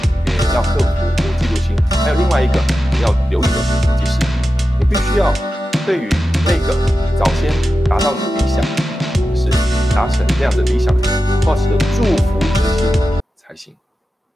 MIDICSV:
0, 0, Header, 1, 6, 480
1, 0, Start_track
1, 0, Key_signature, 1, "minor"
1, 0, Tempo, 759494
1, 264, Time_signature, 4, 2, 24, 8
1, 8345, End_track
2, 0, Start_track
2, 0, Title_t, "Ambient pad"
2, 0, Program_c, 0, 92
2, 4098, Note_on_c, 0, 74, 73
2, 4098, Note_on_c, 0, 79, 83
2, 4099, Note_on_c, 0, 64, 79
2, 4099, Note_on_c, 0, 71, 71
2, 5051, Note_off_c, 0, 74, 0
2, 5051, Note_off_c, 0, 79, 0
2, 5052, Note_off_c, 0, 64, 0
2, 5052, Note_off_c, 0, 71, 0
2, 5061, Note_on_c, 0, 55, 79
2, 5062, Note_on_c, 0, 81, 86
2, 5063, Note_on_c, 0, 72, 78
2, 5064, Note_on_c, 0, 76, 74
2, 6013, Note_off_c, 0, 55, 0
2, 6013, Note_off_c, 0, 81, 0
2, 6013, Note_on_c, 0, 83, 84
2, 6014, Note_off_c, 0, 72, 0
2, 6015, Note_off_c, 0, 76, 0
2, 6016, Note_on_c, 0, 69, 77
2, 6018, Note_on_c, 0, 74, 72
2, 6018, Note_on_c, 0, 78, 72
2, 6971, Note_off_c, 0, 69, 0
2, 6983, Note_on_c, 0, 55, 85
2, 7922, Note_off_c, 0, 78, 0
2, 7945, Note_on_c, 0, 76, 68
2, 8345, Note_off_c, 0, 55, 0
2, 8345, Note_off_c, 0, 74, 0
2, 8345, Note_off_c, 0, 76, 0
2, 8345, Note_off_c, 0, 83, 0
2, 8345, End_track
3, 0, Start_track
3, 0, Title_t, "Soft synth lead"
3, 0, Program_c, 1, 80
3, 4111, Note_on_c, 1, 67, 100
3, 4447, Note_off_c, 1, 67, 0
3, 4495, Note_on_c, 1, 67, 86
3, 4799, Note_off_c, 1, 67, 0
3, 4829, Note_on_c, 1, 67, 97
3, 5166, Note_off_c, 1, 67, 0
3, 5213, Note_on_c, 1, 64, 95
3, 5518, Note_off_c, 1, 64, 0
3, 5790, Note_on_c, 1, 66, 96
3, 6008, Note_off_c, 1, 66, 0
3, 6029, Note_on_c, 1, 66, 96
3, 6367, Note_off_c, 1, 66, 0
3, 6658, Note_on_c, 1, 66, 97
3, 7075, Note_off_c, 1, 66, 0
3, 7130, Note_on_c, 1, 67, 89
3, 7868, Note_off_c, 1, 67, 0
3, 7948, Note_on_c, 1, 69, 97
3, 8286, Note_off_c, 1, 69, 0
3, 8345, End_track
4, 0, Start_track
4, 0, Title_t, "Harpsichord"
4, 0, Program_c, 2, 6
4, 0, Note_on_c, 2, 55, 76
4, 0, Note_on_c, 2, 59, 66
4, 0, Note_on_c, 2, 62, 69
4, 0, Note_on_c, 2, 66, 86
4, 219, Note_off_c, 2, 55, 0
4, 224, Note_off_c, 2, 59, 0
4, 229, Note_off_c, 2, 62, 0
4, 234, Note_off_c, 2, 66, 0
4, 248, Note_on_c, 2, 55, 72
4, 259, Note_on_c, 2, 59, 74
4, 270, Note_on_c, 2, 62, 70
4, 279, Note_on_c, 2, 64, 84
4, 1177, Note_off_c, 2, 55, 0
4, 1183, Note_off_c, 2, 59, 0
4, 1188, Note_off_c, 2, 62, 0
4, 1193, Note_off_c, 2, 64, 0
4, 1208, Note_on_c, 2, 55, 76
4, 1222, Note_on_c, 2, 57, 70
4, 1230, Note_on_c, 2, 60, 71
4, 1240, Note_on_c, 2, 64, 81
4, 2137, Note_off_c, 2, 55, 0
4, 2144, Note_off_c, 2, 57, 0
4, 2148, Note_off_c, 2, 60, 0
4, 2153, Note_off_c, 2, 64, 0
4, 2168, Note_on_c, 2, 57, 74
4, 2176, Note_on_c, 2, 59, 71
4, 2184, Note_on_c, 2, 62, 64
4, 2196, Note_on_c, 2, 66, 85
4, 3097, Note_off_c, 2, 57, 0
4, 3101, Note_off_c, 2, 59, 0
4, 3105, Note_off_c, 2, 62, 0
4, 3111, Note_off_c, 2, 66, 0
4, 3126, Note_on_c, 2, 55, 76
4, 3137, Note_on_c, 2, 59, 66
4, 3144, Note_on_c, 2, 62, 71
4, 3158, Note_on_c, 2, 66, 80
4, 4056, Note_off_c, 2, 55, 0
4, 4062, Note_off_c, 2, 59, 0
4, 4065, Note_off_c, 2, 62, 0
4, 4072, Note_off_c, 2, 66, 0
4, 4084, Note_on_c, 2, 55, 74
4, 4098, Note_on_c, 2, 59, 70
4, 4106, Note_on_c, 2, 62, 72
4, 4115, Note_on_c, 2, 64, 88
4, 5015, Note_off_c, 2, 55, 0
4, 5022, Note_off_c, 2, 59, 0
4, 5026, Note_off_c, 2, 62, 0
4, 5031, Note_off_c, 2, 64, 0
4, 5051, Note_on_c, 2, 55, 74
4, 5062, Note_on_c, 2, 57, 67
4, 5071, Note_on_c, 2, 60, 70
4, 5083, Note_on_c, 2, 64, 84
4, 5979, Note_off_c, 2, 55, 0
4, 5984, Note_off_c, 2, 57, 0
4, 5988, Note_off_c, 2, 60, 0
4, 5995, Note_off_c, 2, 64, 0
4, 6013, Note_on_c, 2, 57, 73
4, 6020, Note_on_c, 2, 59, 74
4, 6031, Note_on_c, 2, 62, 71
4, 6041, Note_on_c, 2, 66, 82
4, 6940, Note_off_c, 2, 57, 0
4, 6943, Note_off_c, 2, 59, 0
4, 6949, Note_off_c, 2, 62, 0
4, 6954, Note_off_c, 2, 66, 0
4, 6973, Note_on_c, 2, 55, 78
4, 6982, Note_on_c, 2, 59, 68
4, 6994, Note_on_c, 2, 62, 66
4, 7002, Note_on_c, 2, 78, 88
4, 7900, Note_off_c, 2, 55, 0
4, 7904, Note_off_c, 2, 59, 0
4, 7910, Note_off_c, 2, 62, 0
4, 7914, Note_off_c, 2, 78, 0
4, 7932, Note_on_c, 2, 55, 77
4, 7943, Note_on_c, 2, 59, 67
4, 7952, Note_on_c, 2, 62, 69
4, 7963, Note_on_c, 2, 64, 90
4, 8345, Note_off_c, 2, 55, 0
4, 8345, Note_off_c, 2, 59, 0
4, 8345, Note_off_c, 2, 62, 0
4, 8345, Note_off_c, 2, 64, 0
4, 8345, End_track
5, 0, Start_track
5, 0, Title_t, "Fingered electric bass"
5, 0, Program_c, 3, 33
5, 21, Note_on_c, 3, 28, 74
5, 1204, Note_off_c, 3, 28, 0
5, 1225, Note_on_c, 3, 36, 72
5, 2166, Note_off_c, 3, 36, 0
5, 2181, Note_on_c, 3, 35, 96
5, 3124, Note_off_c, 3, 35, 0
5, 3145, Note_on_c, 3, 31, 89
5, 3361, Note_off_c, 3, 31, 0
5, 3865, Note_on_c, 3, 40, 88
5, 4081, Note_off_c, 3, 40, 0
5, 4102, Note_on_c, 3, 28, 97
5, 5045, Note_off_c, 3, 28, 0
5, 5308, Note_on_c, 3, 36, 83
5, 5431, Note_off_c, 3, 36, 0
5, 5782, Note_on_c, 3, 35, 91
5, 6965, Note_off_c, 3, 35, 0
5, 6982, Note_on_c, 3, 31, 87
5, 7645, Note_off_c, 3, 31, 0
5, 7698, Note_on_c, 3, 28, 73
5, 8345, Note_off_c, 3, 28, 0
5, 8345, End_track
6, 0, Start_track
6, 0, Title_t, "Drums"
6, 22, Note_on_c, 9, 36, 89
6, 22, Note_on_c, 9, 42, 65
6, 85, Note_off_c, 9, 36, 0
6, 85, Note_off_c, 9, 42, 0
6, 171, Note_on_c, 9, 38, 52
6, 234, Note_off_c, 9, 38, 0
6, 262, Note_on_c, 9, 36, 97
6, 265, Note_on_c, 9, 42, 82
6, 325, Note_off_c, 9, 36, 0
6, 328, Note_off_c, 9, 42, 0
6, 405, Note_on_c, 9, 42, 43
6, 469, Note_off_c, 9, 42, 0
6, 501, Note_on_c, 9, 36, 86
6, 502, Note_on_c, 9, 42, 66
6, 565, Note_off_c, 9, 36, 0
6, 565, Note_off_c, 9, 42, 0
6, 744, Note_on_c, 9, 42, 76
6, 748, Note_on_c, 9, 38, 104
6, 807, Note_off_c, 9, 42, 0
6, 811, Note_off_c, 9, 38, 0
6, 890, Note_on_c, 9, 38, 34
6, 953, Note_off_c, 9, 38, 0
6, 984, Note_on_c, 9, 42, 59
6, 1047, Note_off_c, 9, 42, 0
6, 1125, Note_on_c, 9, 36, 85
6, 1188, Note_off_c, 9, 36, 0
6, 1221, Note_on_c, 9, 42, 89
6, 1284, Note_off_c, 9, 42, 0
6, 1459, Note_on_c, 9, 42, 58
6, 1523, Note_off_c, 9, 42, 0
6, 1606, Note_on_c, 9, 38, 51
6, 1669, Note_off_c, 9, 38, 0
6, 1698, Note_on_c, 9, 42, 89
6, 1702, Note_on_c, 9, 38, 110
6, 1761, Note_off_c, 9, 42, 0
6, 1766, Note_off_c, 9, 38, 0
6, 1848, Note_on_c, 9, 38, 40
6, 1911, Note_off_c, 9, 38, 0
6, 1940, Note_on_c, 9, 42, 64
6, 1941, Note_on_c, 9, 36, 89
6, 2003, Note_off_c, 9, 42, 0
6, 2004, Note_off_c, 9, 36, 0
6, 2180, Note_on_c, 9, 46, 77
6, 2181, Note_on_c, 9, 36, 106
6, 2244, Note_off_c, 9, 36, 0
6, 2244, Note_off_c, 9, 46, 0
6, 2419, Note_on_c, 9, 42, 60
6, 2421, Note_on_c, 9, 36, 88
6, 2483, Note_off_c, 9, 42, 0
6, 2484, Note_off_c, 9, 36, 0
6, 2564, Note_on_c, 9, 42, 36
6, 2627, Note_off_c, 9, 42, 0
6, 2660, Note_on_c, 9, 42, 78
6, 2664, Note_on_c, 9, 38, 107
6, 2723, Note_off_c, 9, 42, 0
6, 2727, Note_off_c, 9, 38, 0
6, 2803, Note_on_c, 9, 42, 42
6, 2866, Note_off_c, 9, 42, 0
6, 2902, Note_on_c, 9, 42, 61
6, 2965, Note_off_c, 9, 42, 0
6, 3045, Note_on_c, 9, 36, 82
6, 3108, Note_off_c, 9, 36, 0
6, 3141, Note_on_c, 9, 42, 85
6, 3204, Note_off_c, 9, 42, 0
6, 3383, Note_on_c, 9, 42, 60
6, 3446, Note_off_c, 9, 42, 0
6, 3622, Note_on_c, 9, 42, 82
6, 3626, Note_on_c, 9, 38, 109
6, 3685, Note_off_c, 9, 42, 0
6, 3689, Note_off_c, 9, 38, 0
6, 3861, Note_on_c, 9, 42, 78
6, 3865, Note_on_c, 9, 38, 99
6, 3924, Note_off_c, 9, 42, 0
6, 3928, Note_off_c, 9, 38, 0
6, 4007, Note_on_c, 9, 42, 69
6, 4011, Note_on_c, 9, 38, 99
6, 4070, Note_off_c, 9, 42, 0
6, 4074, Note_off_c, 9, 38, 0
6, 4102, Note_on_c, 9, 36, 100
6, 4102, Note_on_c, 9, 42, 82
6, 4165, Note_off_c, 9, 36, 0
6, 4165, Note_off_c, 9, 42, 0
6, 4246, Note_on_c, 9, 42, 43
6, 4309, Note_off_c, 9, 42, 0
6, 4343, Note_on_c, 9, 36, 83
6, 4345, Note_on_c, 9, 42, 60
6, 4406, Note_off_c, 9, 36, 0
6, 4409, Note_off_c, 9, 42, 0
6, 4583, Note_on_c, 9, 42, 79
6, 4587, Note_on_c, 9, 38, 107
6, 4646, Note_off_c, 9, 42, 0
6, 4651, Note_off_c, 9, 38, 0
6, 4734, Note_on_c, 9, 38, 35
6, 4797, Note_off_c, 9, 38, 0
6, 4825, Note_on_c, 9, 42, 61
6, 4888, Note_off_c, 9, 42, 0
6, 4965, Note_on_c, 9, 36, 85
6, 5028, Note_off_c, 9, 36, 0
6, 5063, Note_on_c, 9, 42, 87
6, 5126, Note_off_c, 9, 42, 0
6, 5304, Note_on_c, 9, 42, 60
6, 5367, Note_off_c, 9, 42, 0
6, 5452, Note_on_c, 9, 38, 50
6, 5515, Note_off_c, 9, 38, 0
6, 5544, Note_on_c, 9, 42, 84
6, 5549, Note_on_c, 9, 38, 114
6, 5608, Note_off_c, 9, 42, 0
6, 5612, Note_off_c, 9, 38, 0
6, 5690, Note_on_c, 9, 38, 35
6, 5753, Note_off_c, 9, 38, 0
6, 5782, Note_on_c, 9, 36, 92
6, 5782, Note_on_c, 9, 42, 65
6, 5845, Note_off_c, 9, 36, 0
6, 5845, Note_off_c, 9, 42, 0
6, 6021, Note_on_c, 9, 36, 103
6, 6021, Note_on_c, 9, 46, 75
6, 6084, Note_off_c, 9, 46, 0
6, 6085, Note_off_c, 9, 36, 0
6, 6261, Note_on_c, 9, 36, 86
6, 6263, Note_on_c, 9, 42, 64
6, 6324, Note_off_c, 9, 36, 0
6, 6326, Note_off_c, 9, 42, 0
6, 6406, Note_on_c, 9, 42, 41
6, 6470, Note_off_c, 9, 42, 0
6, 6503, Note_on_c, 9, 42, 80
6, 6507, Note_on_c, 9, 38, 104
6, 6566, Note_off_c, 9, 42, 0
6, 6570, Note_off_c, 9, 38, 0
6, 6644, Note_on_c, 9, 42, 41
6, 6707, Note_off_c, 9, 42, 0
6, 6741, Note_on_c, 9, 42, 58
6, 6805, Note_off_c, 9, 42, 0
6, 6883, Note_on_c, 9, 36, 90
6, 6946, Note_off_c, 9, 36, 0
6, 6980, Note_on_c, 9, 42, 81
6, 7043, Note_off_c, 9, 42, 0
6, 7219, Note_on_c, 9, 42, 55
6, 7220, Note_on_c, 9, 36, 80
6, 7282, Note_off_c, 9, 42, 0
6, 7283, Note_off_c, 9, 36, 0
6, 7458, Note_on_c, 9, 42, 75
6, 7462, Note_on_c, 9, 38, 98
6, 7521, Note_off_c, 9, 42, 0
6, 7525, Note_off_c, 9, 38, 0
6, 7603, Note_on_c, 9, 38, 34
6, 7666, Note_off_c, 9, 38, 0
6, 7696, Note_on_c, 9, 42, 66
6, 7698, Note_on_c, 9, 36, 89
6, 7759, Note_off_c, 9, 42, 0
6, 7762, Note_off_c, 9, 36, 0
6, 7844, Note_on_c, 9, 38, 53
6, 7908, Note_off_c, 9, 38, 0
6, 7935, Note_on_c, 9, 42, 81
6, 7938, Note_on_c, 9, 36, 101
6, 7998, Note_off_c, 9, 42, 0
6, 8001, Note_off_c, 9, 36, 0
6, 8079, Note_on_c, 9, 42, 45
6, 8142, Note_off_c, 9, 42, 0
6, 8178, Note_on_c, 9, 42, 62
6, 8179, Note_on_c, 9, 36, 88
6, 8242, Note_off_c, 9, 36, 0
6, 8242, Note_off_c, 9, 42, 0
6, 8345, End_track
0, 0, End_of_file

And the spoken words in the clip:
诶，要克服无嫉妒心，还有另外一个也要留意的，就是你必须要对于那个早先达到你理想，或者是达成量子理想的人，抱持着祝福之心才行。